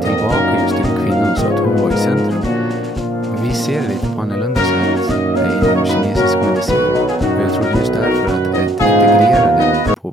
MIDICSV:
0, 0, Header, 1, 8, 480
1, 0, Start_track
1, 0, Key_signature, -6, "minor"
1, 0, Tempo, 530973
1, 277, Time_signature, 2, 2, 24, 8
1, 8988, End_track
2, 0, Start_track
2, 0, Title_t, "Trumpet section"
2, 0, Program_c, 0, 61
2, 33, Note_on_c, 0, 75, 104
2, 258, Note_off_c, 0, 75, 0
2, 274, Note_on_c, 0, 70, 111
2, 611, Note_off_c, 0, 70, 0
2, 641, Note_on_c, 0, 73, 98
2, 751, Note_off_c, 0, 73, 0
2, 754, Note_on_c, 0, 75, 86
2, 996, Note_off_c, 0, 75, 0
2, 998, Note_on_c, 0, 77, 98
2, 1237, Note_on_c, 0, 75, 91
2, 1238, Note_off_c, 0, 77, 0
2, 1358, Note_off_c, 0, 75, 0
2, 1358, Note_on_c, 0, 73, 84
2, 1470, Note_off_c, 0, 73, 0
2, 1477, Note_on_c, 0, 71, 89
2, 1713, Note_on_c, 0, 70, 87
2, 1718, Note_off_c, 0, 71, 0
2, 2051, Note_off_c, 0, 70, 0
2, 2079, Note_on_c, 0, 68, 76
2, 2191, Note_off_c, 0, 68, 0
2, 2193, Note_on_c, 0, 66, 94
2, 2642, Note_off_c, 0, 66, 0
2, 2682, Note_on_c, 0, 65, 69
2, 3881, Note_on_c, 0, 75, 72
2, 3882, Note_off_c, 0, 65, 0
2, 3989, Note_off_c, 0, 75, 0
2, 4116, Note_on_c, 0, 70, 110
2, 4453, Note_off_c, 0, 70, 0
2, 4485, Note_on_c, 0, 73, 111
2, 4601, Note_on_c, 0, 75, 98
2, 4603, Note_off_c, 0, 73, 0
2, 4841, Note_off_c, 0, 75, 0
2, 4843, Note_on_c, 0, 77, 100
2, 5081, Note_off_c, 0, 77, 0
2, 5081, Note_on_c, 0, 75, 115
2, 5201, Note_off_c, 0, 75, 0
2, 5202, Note_on_c, 0, 73, 108
2, 5255, Note_off_c, 0, 73, 0
2, 5325, Note_on_c, 0, 71, 109
2, 5432, Note_off_c, 0, 71, 0
2, 5562, Note_on_c, 0, 70, 103
2, 5896, Note_off_c, 0, 70, 0
2, 5928, Note_on_c, 0, 73, 114
2, 5980, Note_off_c, 0, 73, 0
2, 6040, Note_on_c, 0, 71, 111
2, 6374, Note_off_c, 0, 71, 0
2, 6409, Note_on_c, 0, 68, 108
2, 6461, Note_off_c, 0, 68, 0
2, 6523, Note_on_c, 0, 66, 98
2, 6856, Note_off_c, 0, 66, 0
2, 6886, Note_on_c, 0, 70, 115
2, 6997, Note_on_c, 0, 71, 101
2, 7002, Note_off_c, 0, 70, 0
2, 7238, Note_off_c, 0, 71, 0
2, 7242, Note_on_c, 0, 70, 107
2, 7464, Note_off_c, 0, 70, 0
2, 7479, Note_on_c, 0, 71, 107
2, 7716, Note_on_c, 0, 75, 104
2, 7718, Note_off_c, 0, 71, 0
2, 7824, Note_off_c, 0, 75, 0
2, 7953, Note_on_c, 0, 68, 120
2, 8290, Note_off_c, 0, 68, 0
2, 8315, Note_on_c, 0, 71, 115
2, 8370, Note_off_c, 0, 71, 0
2, 8438, Note_on_c, 0, 73, 109
2, 8546, Note_off_c, 0, 73, 0
2, 8676, Note_on_c, 0, 75, 108
2, 8900, Note_off_c, 0, 75, 0
2, 8921, Note_on_c, 0, 73, 112
2, 8988, Note_off_c, 0, 73, 0
2, 8988, End_track
3, 0, Start_track
3, 0, Title_t, "Flute section"
3, 0, Program_c, 1, 73
3, 3884, Note_on_c, 1, 71, 71
3, 4106, Note_off_c, 1, 71, 0
3, 4124, Note_on_c, 1, 66, 97
3, 4457, Note_off_c, 1, 66, 0
3, 4479, Note_on_c, 1, 70, 88
3, 4586, Note_off_c, 1, 70, 0
3, 4597, Note_on_c, 1, 70, 79
3, 4651, Note_off_c, 1, 70, 0
3, 4835, Note_on_c, 1, 73, 105
3, 4890, Note_off_c, 1, 73, 0
3, 5077, Note_on_c, 1, 70, 109
3, 5186, Note_off_c, 1, 70, 0
3, 5196, Note_on_c, 1, 70, 85
3, 5251, Note_off_c, 1, 70, 0
3, 5316, Note_on_c, 1, 68, 91
3, 5370, Note_off_c, 1, 68, 0
3, 5556, Note_on_c, 1, 66, 101
3, 5892, Note_off_c, 1, 66, 0
3, 5918, Note_on_c, 1, 70, 84
3, 6039, Note_off_c, 1, 70, 0
3, 6041, Note_on_c, 1, 66, 89
3, 6375, Note_off_c, 1, 66, 0
3, 6397, Note_on_c, 1, 65, 83
3, 6452, Note_off_c, 1, 65, 0
3, 6509, Note_on_c, 1, 63, 76
3, 6848, Note_off_c, 1, 63, 0
3, 6870, Note_on_c, 1, 66, 72
3, 6924, Note_off_c, 1, 66, 0
3, 6989, Note_on_c, 1, 66, 82
3, 7044, Note_off_c, 1, 66, 0
3, 7231, Note_on_c, 1, 66, 98
3, 7458, Note_off_c, 1, 66, 0
3, 7477, Note_on_c, 1, 66, 92
3, 7531, Note_off_c, 1, 66, 0
3, 7711, Note_on_c, 1, 71, 95
3, 7766, Note_off_c, 1, 71, 0
3, 7957, Note_on_c, 1, 63, 103
3, 8292, Note_off_c, 1, 63, 0
3, 8316, Note_on_c, 1, 68, 92
3, 8428, Note_on_c, 1, 70, 97
3, 8437, Note_off_c, 1, 68, 0
3, 8666, Note_on_c, 1, 71, 111
3, 8673, Note_off_c, 1, 70, 0
3, 8904, Note_on_c, 1, 70, 108
3, 8912, Note_off_c, 1, 71, 0
3, 8988, Note_off_c, 1, 70, 0
3, 8988, End_track
4, 0, Start_track
4, 0, Title_t, "French horn section"
4, 0, Program_c, 2, 60
4, 35, Note_on_c, 2, 58, 70
4, 35, Note_on_c, 2, 62, 74
4, 36, Note_on_c, 2, 53, 74
4, 122, Note_off_c, 2, 58, 0
4, 122, Note_off_c, 2, 62, 0
4, 123, Note_off_c, 2, 53, 0
4, 275, Note_on_c, 2, 58, 82
4, 275, Note_on_c, 2, 63, 78
4, 278, Note_on_c, 2, 54, 85
4, 723, Note_off_c, 2, 58, 0
4, 723, Note_off_c, 2, 63, 0
4, 725, Note_off_c, 2, 54, 0
4, 757, Note_on_c, 2, 58, 67
4, 758, Note_on_c, 2, 54, 65
4, 758, Note_on_c, 2, 63, 71
4, 1204, Note_off_c, 2, 58, 0
4, 1205, Note_off_c, 2, 54, 0
4, 1205, Note_off_c, 2, 63, 0
4, 1241, Note_on_c, 2, 59, 72
4, 1243, Note_on_c, 2, 53, 71
4, 1244, Note_on_c, 2, 65, 71
4, 1722, Note_off_c, 2, 65, 0
4, 1724, Note_on_c, 2, 63, 57
4, 2164, Note_off_c, 2, 59, 0
4, 2166, Note_off_c, 2, 53, 0
4, 2202, Note_off_c, 2, 63, 0
4, 2203, Note_on_c, 2, 58, 64
4, 2204, Note_on_c, 2, 53, 58
4, 2205, Note_on_c, 2, 62, 56
4, 2648, Note_off_c, 2, 53, 0
4, 2649, Note_off_c, 2, 62, 0
4, 2675, Note_off_c, 2, 58, 0
4, 2686, Note_on_c, 2, 53, 57
4, 2686, Note_on_c, 2, 58, 55
4, 2687, Note_on_c, 2, 62, 55
4, 3847, Note_off_c, 2, 53, 0
4, 3847, Note_off_c, 2, 58, 0
4, 3848, Note_off_c, 2, 62, 0
4, 4363, Note_on_c, 2, 54, 75
4, 4364, Note_on_c, 2, 58, 79
4, 4366, Note_on_c, 2, 63, 82
4, 4449, Note_off_c, 2, 54, 0
4, 4449, Note_off_c, 2, 58, 0
4, 4451, Note_off_c, 2, 63, 0
4, 4843, Note_on_c, 2, 54, 75
4, 4843, Note_on_c, 2, 58, 77
4, 4844, Note_on_c, 2, 63, 69
4, 4929, Note_off_c, 2, 54, 0
4, 4929, Note_off_c, 2, 58, 0
4, 4930, Note_off_c, 2, 63, 0
4, 5318, Note_on_c, 2, 63, 85
4, 5319, Note_on_c, 2, 54, 75
4, 5320, Note_on_c, 2, 58, 73
4, 5405, Note_off_c, 2, 63, 0
4, 5406, Note_off_c, 2, 54, 0
4, 5406, Note_off_c, 2, 58, 0
4, 5795, Note_on_c, 2, 58, 77
4, 5797, Note_on_c, 2, 63, 77
4, 5798, Note_on_c, 2, 54, 74
4, 5882, Note_off_c, 2, 58, 0
4, 5884, Note_off_c, 2, 63, 0
4, 5885, Note_off_c, 2, 54, 0
4, 6271, Note_on_c, 2, 63, 84
4, 6272, Note_off_c, 2, 63, 0
4, 6272, Note_on_c, 2, 63, 81
4, 6273, Note_on_c, 2, 54, 82
4, 6360, Note_off_c, 2, 63, 0
4, 6361, Note_off_c, 2, 54, 0
4, 6753, Note_on_c, 2, 63, 71
4, 6754, Note_off_c, 2, 63, 0
4, 6754, Note_on_c, 2, 63, 77
4, 6756, Note_on_c, 2, 54, 78
4, 6842, Note_off_c, 2, 63, 0
4, 6843, Note_off_c, 2, 54, 0
4, 7235, Note_on_c, 2, 54, 78
4, 7236, Note_on_c, 2, 63, 76
4, 7237, Note_off_c, 2, 63, 0
4, 7237, Note_on_c, 2, 63, 83
4, 7322, Note_off_c, 2, 54, 0
4, 7324, Note_off_c, 2, 63, 0
4, 7713, Note_on_c, 2, 63, 73
4, 7714, Note_off_c, 2, 63, 0
4, 7714, Note_on_c, 2, 54, 77
4, 7714, Note_on_c, 2, 63, 71
4, 7801, Note_off_c, 2, 63, 0
4, 7802, Note_off_c, 2, 54, 0
4, 8195, Note_on_c, 2, 59, 74
4, 8195, Note_on_c, 2, 63, 81
4, 8196, Note_off_c, 2, 63, 0
4, 8196, Note_on_c, 2, 63, 85
4, 8282, Note_off_c, 2, 59, 0
4, 8283, Note_off_c, 2, 63, 0
4, 8672, Note_on_c, 2, 63, 85
4, 8673, Note_off_c, 2, 63, 0
4, 8673, Note_on_c, 2, 59, 79
4, 8673, Note_on_c, 2, 63, 78
4, 8760, Note_off_c, 2, 59, 0
4, 8761, Note_off_c, 2, 63, 0
4, 8988, End_track
5, 0, Start_track
5, 0, Title_t, "Trombone section"
5, 0, Program_c, 3, 61
5, 0, Note_on_c, 3, 50, 98
5, 0, Note_on_c, 3, 58, 98
5, 244, Note_off_c, 3, 50, 0
5, 266, Note_off_c, 3, 58, 0
5, 274, Note_on_c, 3, 51, 84
5, 277, Note_on_c, 3, 58, 83
5, 1202, Note_off_c, 3, 58, 0
5, 1237, Note_off_c, 3, 51, 0
5, 1238, Note_on_c, 3, 53, 67
5, 1240, Note_on_c, 3, 56, 78
5, 2163, Note_off_c, 3, 53, 0
5, 2200, Note_off_c, 3, 56, 0
5, 2200, Note_on_c, 3, 58, 64
5, 2204, Note_on_c, 3, 50, 66
5, 2632, Note_off_c, 3, 58, 0
5, 2634, Note_off_c, 3, 50, 0
5, 2686, Note_on_c, 3, 53, 68
5, 3018, Note_off_c, 3, 53, 0
5, 3048, Note_on_c, 3, 56, 67
5, 3100, Note_off_c, 3, 56, 0
5, 3154, Note_on_c, 3, 58, 62
5, 3264, Note_off_c, 3, 58, 0
5, 3387, Note_on_c, 3, 59, 70
5, 3616, Note_off_c, 3, 59, 0
5, 3627, Note_on_c, 3, 58, 77
5, 3745, Note_off_c, 3, 58, 0
5, 3766, Note_on_c, 3, 56, 64
5, 3881, Note_on_c, 3, 54, 63
5, 3883, Note_off_c, 3, 56, 0
5, 4119, Note_on_c, 3, 51, 94
5, 4119, Note_on_c, 3, 58, 94
5, 4121, Note_off_c, 3, 54, 0
5, 6003, Note_off_c, 3, 51, 0
5, 6003, Note_off_c, 3, 58, 0
5, 6042, Note_on_c, 3, 54, 96
5, 6043, Note_on_c, 3, 51, 94
5, 7923, Note_off_c, 3, 54, 0
5, 7924, Note_off_c, 3, 51, 0
5, 7957, Note_on_c, 3, 51, 90
5, 7958, Note_on_c, 3, 59, 93
5, 8988, Note_off_c, 3, 51, 0
5, 8988, Note_off_c, 3, 59, 0
5, 8988, End_track
6, 0, Start_track
6, 0, Title_t, "Euphonium"
6, 0, Program_c, 4, 58
6, 34, Note_on_c, 4, 51, 90
6, 272, Note_on_c, 4, 46, 105
6, 286, Note_off_c, 4, 51, 0
6, 629, Note_off_c, 4, 46, 0
6, 634, Note_on_c, 4, 49, 80
6, 746, Note_off_c, 4, 49, 0
6, 751, Note_on_c, 4, 51, 80
6, 861, Note_off_c, 4, 51, 0
6, 985, Note_on_c, 4, 53, 81
6, 1214, Note_off_c, 4, 53, 0
6, 1233, Note_on_c, 4, 51, 104
6, 1347, Note_off_c, 4, 51, 0
6, 1355, Note_on_c, 4, 49, 72
6, 1478, Note_on_c, 4, 47, 74
6, 1492, Note_off_c, 4, 49, 0
6, 1716, Note_on_c, 4, 46, 74
6, 1729, Note_off_c, 4, 47, 0
6, 2072, Note_on_c, 4, 44, 66
6, 2086, Note_off_c, 4, 46, 0
6, 2193, Note_on_c, 4, 42, 80
6, 2206, Note_off_c, 4, 44, 0
6, 2508, Note_off_c, 4, 42, 0
6, 2670, Note_on_c, 4, 41, 55
6, 3839, Note_off_c, 4, 41, 0
6, 4112, Note_on_c, 4, 66, 104
6, 4594, Note_on_c, 4, 63, 109
6, 4607, Note_off_c, 4, 66, 0
6, 5550, Note_off_c, 4, 63, 0
6, 5555, Note_on_c, 4, 61, 93
6, 6004, Note_off_c, 4, 61, 0
6, 6036, Note_on_c, 4, 59, 102
6, 6484, Note_off_c, 4, 59, 0
6, 6521, Note_on_c, 4, 63, 103
6, 7443, Note_off_c, 4, 63, 0
6, 7484, Note_on_c, 4, 66, 106
6, 7927, Note_off_c, 4, 66, 0
6, 7954, Note_on_c, 4, 65, 126
6, 8879, Note_off_c, 4, 65, 0
6, 8912, Note_on_c, 4, 63, 108
6, 8988, Note_off_c, 4, 63, 0
6, 8988, End_track
7, 0, Start_track
7, 0, Title_t, "Tuba"
7, 0, Program_c, 5, 58
7, 0, Note_on_c, 5, 41, 77
7, 199, Note_off_c, 5, 41, 0
7, 277, Note_on_c, 5, 42, 84
7, 701, Note_off_c, 5, 42, 0
7, 757, Note_on_c, 5, 42, 78
7, 1181, Note_off_c, 5, 42, 0
7, 1243, Note_on_c, 5, 44, 78
7, 1665, Note_off_c, 5, 44, 0
7, 1723, Note_on_c, 5, 44, 69
7, 2145, Note_off_c, 5, 44, 0
7, 2199, Note_on_c, 5, 46, 69
7, 2623, Note_off_c, 5, 46, 0
7, 2682, Note_on_c, 5, 46, 56
7, 3105, Note_off_c, 5, 46, 0
7, 3161, Note_on_c, 5, 46, 71
7, 3584, Note_off_c, 5, 46, 0
7, 3642, Note_on_c, 5, 46, 62
7, 3998, Note_off_c, 5, 46, 0
7, 4125, Note_on_c, 5, 42, 92
7, 4523, Note_off_c, 5, 42, 0
7, 4606, Note_on_c, 5, 42, 85
7, 5003, Note_off_c, 5, 42, 0
7, 5079, Note_on_c, 5, 42, 88
7, 5479, Note_off_c, 5, 42, 0
7, 5560, Note_on_c, 5, 42, 77
7, 5960, Note_off_c, 5, 42, 0
7, 6043, Note_on_c, 5, 35, 96
7, 6441, Note_off_c, 5, 35, 0
7, 6521, Note_on_c, 5, 42, 84
7, 6920, Note_off_c, 5, 42, 0
7, 7000, Note_on_c, 5, 35, 96
7, 7399, Note_off_c, 5, 35, 0
7, 7479, Note_on_c, 5, 42, 83
7, 7878, Note_off_c, 5, 42, 0
7, 7962, Note_on_c, 5, 44, 99
7, 8360, Note_off_c, 5, 44, 0
7, 8440, Note_on_c, 5, 39, 87
7, 8838, Note_off_c, 5, 39, 0
7, 8919, Note_on_c, 5, 44, 103
7, 8988, Note_off_c, 5, 44, 0
7, 8988, End_track
8, 0, Start_track
8, 0, Title_t, "Drums"
8, 38, Note_on_c, 9, 38, 58
8, 128, Note_off_c, 9, 38, 0
8, 155, Note_on_c, 9, 38, 56
8, 245, Note_off_c, 9, 38, 0
8, 275, Note_on_c, 9, 35, 87
8, 275, Note_on_c, 9, 38, 83
8, 275, Note_on_c, 9, 49, 33
8, 365, Note_off_c, 9, 35, 0
8, 365, Note_off_c, 9, 38, 0
8, 365, Note_off_c, 9, 49, 0
8, 519, Note_on_c, 9, 38, 57
8, 609, Note_off_c, 9, 38, 0
8, 637, Note_on_c, 9, 38, 56
8, 727, Note_off_c, 9, 38, 0
8, 755, Note_on_c, 9, 35, 85
8, 755, Note_on_c, 9, 38, 84
8, 846, Note_off_c, 9, 35, 0
8, 846, Note_off_c, 9, 38, 0
8, 999, Note_on_c, 9, 38, 54
8, 1090, Note_off_c, 9, 38, 0
8, 1117, Note_on_c, 9, 38, 55
8, 1207, Note_off_c, 9, 38, 0
8, 1238, Note_on_c, 9, 35, 87
8, 1238, Note_on_c, 9, 38, 77
8, 1328, Note_off_c, 9, 35, 0
8, 1328, Note_off_c, 9, 38, 0
8, 1596, Note_on_c, 9, 38, 52
8, 1687, Note_off_c, 9, 38, 0
8, 1719, Note_on_c, 9, 35, 81
8, 1719, Note_on_c, 9, 38, 79
8, 1809, Note_off_c, 9, 35, 0
8, 1809, Note_off_c, 9, 38, 0
8, 1958, Note_on_c, 9, 38, 52
8, 2048, Note_off_c, 9, 38, 0
8, 2077, Note_on_c, 9, 38, 56
8, 2167, Note_off_c, 9, 38, 0
8, 2199, Note_on_c, 9, 35, 82
8, 2199, Note_on_c, 9, 38, 75
8, 2290, Note_off_c, 9, 35, 0
8, 2290, Note_off_c, 9, 38, 0
8, 2438, Note_on_c, 9, 38, 58
8, 2528, Note_off_c, 9, 38, 0
8, 2559, Note_on_c, 9, 38, 51
8, 2650, Note_off_c, 9, 38, 0
8, 2679, Note_on_c, 9, 35, 73
8, 2679, Note_on_c, 9, 38, 72
8, 2769, Note_off_c, 9, 35, 0
8, 2769, Note_off_c, 9, 38, 0
8, 2916, Note_on_c, 9, 38, 47
8, 3007, Note_off_c, 9, 38, 0
8, 3038, Note_on_c, 9, 38, 50
8, 3129, Note_off_c, 9, 38, 0
8, 3158, Note_on_c, 9, 35, 76
8, 3158, Note_on_c, 9, 38, 63
8, 3249, Note_off_c, 9, 35, 0
8, 3249, Note_off_c, 9, 38, 0
8, 3640, Note_on_c, 9, 35, 76
8, 3640, Note_on_c, 9, 38, 73
8, 3730, Note_off_c, 9, 35, 0
8, 3730, Note_off_c, 9, 38, 0
8, 4122, Note_on_c, 9, 35, 91
8, 4122, Note_on_c, 9, 38, 84
8, 4122, Note_on_c, 9, 49, 64
8, 4213, Note_off_c, 9, 35, 0
8, 4213, Note_off_c, 9, 38, 0
8, 4213, Note_off_c, 9, 49, 0
8, 4362, Note_on_c, 9, 38, 59
8, 4452, Note_off_c, 9, 38, 0
8, 4482, Note_on_c, 9, 38, 58
8, 4572, Note_off_c, 9, 38, 0
8, 4601, Note_on_c, 9, 35, 78
8, 4601, Note_on_c, 9, 38, 85
8, 4691, Note_off_c, 9, 35, 0
8, 4691, Note_off_c, 9, 38, 0
8, 4841, Note_on_c, 9, 38, 56
8, 4932, Note_off_c, 9, 38, 0
8, 4961, Note_on_c, 9, 38, 62
8, 5052, Note_off_c, 9, 38, 0
8, 5081, Note_on_c, 9, 35, 96
8, 5081, Note_on_c, 9, 38, 85
8, 5171, Note_off_c, 9, 35, 0
8, 5171, Note_off_c, 9, 38, 0
8, 5443, Note_on_c, 9, 38, 59
8, 5533, Note_off_c, 9, 38, 0
8, 5559, Note_on_c, 9, 35, 85
8, 5559, Note_on_c, 9, 38, 84
8, 5650, Note_off_c, 9, 35, 0
8, 5650, Note_off_c, 9, 38, 0
8, 5801, Note_on_c, 9, 38, 60
8, 5891, Note_off_c, 9, 38, 0
8, 5918, Note_on_c, 9, 38, 58
8, 6009, Note_off_c, 9, 38, 0
8, 6040, Note_on_c, 9, 35, 96
8, 6040, Note_on_c, 9, 38, 85
8, 6040, Note_on_c, 9, 49, 35
8, 6130, Note_off_c, 9, 35, 0
8, 6130, Note_off_c, 9, 38, 0
8, 6130, Note_off_c, 9, 49, 0
8, 6278, Note_on_c, 9, 38, 60
8, 6368, Note_off_c, 9, 38, 0
8, 6397, Note_on_c, 9, 38, 60
8, 6488, Note_off_c, 9, 38, 0
8, 6516, Note_on_c, 9, 35, 87
8, 6516, Note_on_c, 9, 38, 85
8, 6606, Note_off_c, 9, 35, 0
8, 6606, Note_off_c, 9, 38, 0
8, 6759, Note_on_c, 9, 38, 60
8, 6849, Note_off_c, 9, 38, 0
8, 6882, Note_on_c, 9, 38, 60
8, 6973, Note_off_c, 9, 38, 0
8, 7001, Note_on_c, 9, 35, 90
8, 7001, Note_on_c, 9, 38, 84
8, 7091, Note_off_c, 9, 35, 0
8, 7091, Note_off_c, 9, 38, 0
8, 7360, Note_on_c, 9, 38, 62
8, 7451, Note_off_c, 9, 38, 0
8, 7477, Note_on_c, 9, 35, 83
8, 7477, Note_on_c, 9, 38, 82
8, 7568, Note_off_c, 9, 35, 0
8, 7568, Note_off_c, 9, 38, 0
8, 7716, Note_on_c, 9, 38, 58
8, 7806, Note_off_c, 9, 38, 0
8, 7837, Note_on_c, 9, 38, 54
8, 7927, Note_off_c, 9, 38, 0
8, 7958, Note_on_c, 9, 35, 94
8, 7958, Note_on_c, 9, 38, 82
8, 7958, Note_on_c, 9, 49, 37
8, 8048, Note_off_c, 9, 35, 0
8, 8048, Note_off_c, 9, 38, 0
8, 8048, Note_off_c, 9, 49, 0
8, 8196, Note_on_c, 9, 38, 58
8, 8287, Note_off_c, 9, 38, 0
8, 8318, Note_on_c, 9, 38, 57
8, 8408, Note_off_c, 9, 38, 0
8, 8438, Note_on_c, 9, 35, 89
8, 8438, Note_on_c, 9, 38, 85
8, 8528, Note_off_c, 9, 35, 0
8, 8528, Note_off_c, 9, 38, 0
8, 8679, Note_on_c, 9, 38, 62
8, 8769, Note_off_c, 9, 38, 0
8, 8797, Note_on_c, 9, 38, 62
8, 8888, Note_off_c, 9, 38, 0
8, 8911, Note_on_c, 9, 35, 87
8, 8911, Note_on_c, 9, 38, 82
8, 8988, Note_off_c, 9, 35, 0
8, 8988, Note_off_c, 9, 38, 0
8, 8988, End_track
0, 0, End_of_file